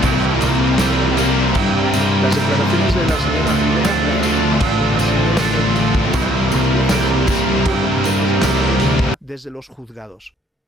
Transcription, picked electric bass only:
\new Staff \with { instrumentName = "Picked electric bass" } { \clef bass \time 4/4 \key c \mixolydian \tempo 4 = 79 c,8 c,4. g,2 | d,8 d,4. a,,2 | c,8 c,4. g,4 c,8 d,8 | }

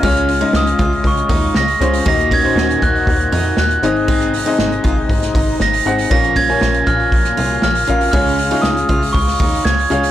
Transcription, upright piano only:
<<
  \new Staff \with { instrumentName = "Upright piano" } { \time 4/4 \key des \major \tempo 4 = 118 <aes des' f' aes' des''>8 r16 <aes des' f' aes' ees''>4. r4 r16 <aes des' f' aes' c''>16 r16 | <bes ees' ges' bes' ees''>8 r16 <bes ees' ges' bes' c''>4. r4 r16 <c' ees' aes' c'' ees''>8~ | <c' ees' aes' c'' ees''>8 r16 <c' ees' aes' c'' ees''>4. r4 r16 <c' ees' aes' c'' ges''>16 r16 | <des' f' bes' des'' f''>8 r16 <des' f' bes' des'' aes''>4. r4 r16 <des' f' bes' des'' f''>16 r16 |
<des' f' aes' des'' f''>8 r16 <des' f' aes' des'' f''>4. r4 r16 <des' f' aes' des'' f''>16 r16 | }
  \new Staff \with { instrumentName = "Upright piano" } { \clef bass \time 4/4 \key des \major des4. r2 r8 | bes,4. r2 <aes, ees>8~ | <aes, ees>4 r2. | <bes, f>4. r2 r8 |
<des aes>4. r2 r8 | }
>>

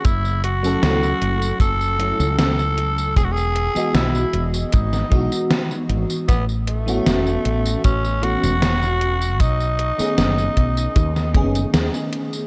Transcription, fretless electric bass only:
\new Staff \with { instrumentName = "Fretless electric bass" } { \clef bass \time 4/4 \key e \major \tempo 4 = 77 fis,,4 cis,16 r16 fis,,16 r16 fis,,8. cis,4~ cis,16 | e,,8. r16 b,,16 r16 e,,16 r16 gis,,16 r16 b,,16 r8. gis,,16 r16 | a,,4 e,,16 r16 a,,16 r16 a,,8. e,,4~ e,,16 | b,,8. r16 fis,,16 r16 b,,16 r16 dis,8 fis,,16 r16 dis,16 r8. | }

